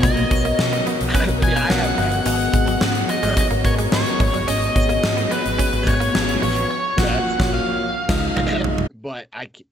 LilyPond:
<<
  \new Staff \with { instrumentName = "Lead electric guitar" } { \time 4/4 \key cis \mixolydian \tempo 4 = 108 dis''4. r8 b'8 gis''8 fis''4 | fis''4. dis''8 dis''8 cis''8 cis''4 | dis''4. b'4 cis''4 cis''8 | cis''8 fis''4 eis''2 r8 | }
  \new Staff \with { instrumentName = "Synth keys" } { \time 4/4 \key cis \mixolydian << { <b fis' ais' dis''>8 <b fis' ais' cis''>8 <b fis' ais' eis''>8 <b fis' ais' dis''>8 <b fis' ais' dis''>8 <b fis' ais' cis''>8 <b fis' ais' eis''>8 <b fis' ais' dis''>8 | <b fis' gis' dis''>8 <b fis' gis' fis''>8 <b fis' gis' dis''>8 <b fis' gis' dis''>8 <b fis' gis' cis''>8 <b fis' gis' ais'>8 <b fis' gis' dis''>8 <b fis' gis' cis''>8~ | <b fis' gis' cis''>16 r16 <b fis' gis' cis''>8 <b fis' gis' cis''>8 <b fis' gis' cis''>8 <b fis' gis' cis''>8 <b fis' gis' cis''>8 <b fis' gis' b'>8 <b fis' gis' cis''>8 | r8 <ais eis' fis'>8 r16 <ais eis' fis' cis''>8 r8. <gis dis' eis' dis''>8 r4 | } \\ { b,4. r2 r8 | gis,4. r2 gis,8~ | gis,4 r2. | r1 | } >> }
  \new Staff \with { instrumentName = "Clean electric guitar" } { \time 4/4 \key cis \mixolydian b16 r8 ais16 r16 b16 b16 r16 cis'16 r8 ais16 r8 ais16 r16 | gis16 r8 fis16 ais16 r8 gis16 r16 ais16 r16 gis16 r8 gis16 fis16 | cis'16 r8 ais16 r16 b16 b16 r16 cis'16 r8 ais16 r8 gis16 r16 | r1 | }
  \new Staff \with { instrumentName = "Fingered electric bass" } { \clef bass \time 4/4 \key cis \mixolydian b,,8 b,,8 b,8 r16 b,,16 r16 b,,16 b,8 b,,8 g,,8 | gis,,8 gis,,8 gis,8 r16 gis,,16 r16 gis,,16 gis,8 gis,16 r16 gis,,16 g,,16 | gis,,8 gis,,8 gis,8 r16 gis,,16 r16 gis,,16 gis,8 gis,,8 a,,8 | r8 ais,,8 r16 ais,,8 r8. cis,8 r4 | }
  \new DrumStaff \with { instrumentName = "Drums" } \drummode { \time 4/4 <hh bd>16 hh16 <hh bd>16 hh16 sn16 hh16 hh16 hh16 <hh bd>16 hh16 <hh bd>16 hh16 sn16 hh16 hho16 hh16 | hh16 hh16 <hh bd>16 hh16 sn16 hh16 hh16 hh16 <hh bd>16 hh16 <hh bd>16 hh16 sn16 hh16 <hho bd>16 hh16 | hh16 hh16 <hh bd>16 hh16 sn16 hh16 hh16 hh16 <hh bd>16 hh16 <hh bd>16 hh16 sn16 hh16 hho16 hh16 | r8 <cymc bd sn>8 r16 <bd sn>8. r8 <cymc bd sn>8 tomfh8 tomfh16 tomfh16 | }
>>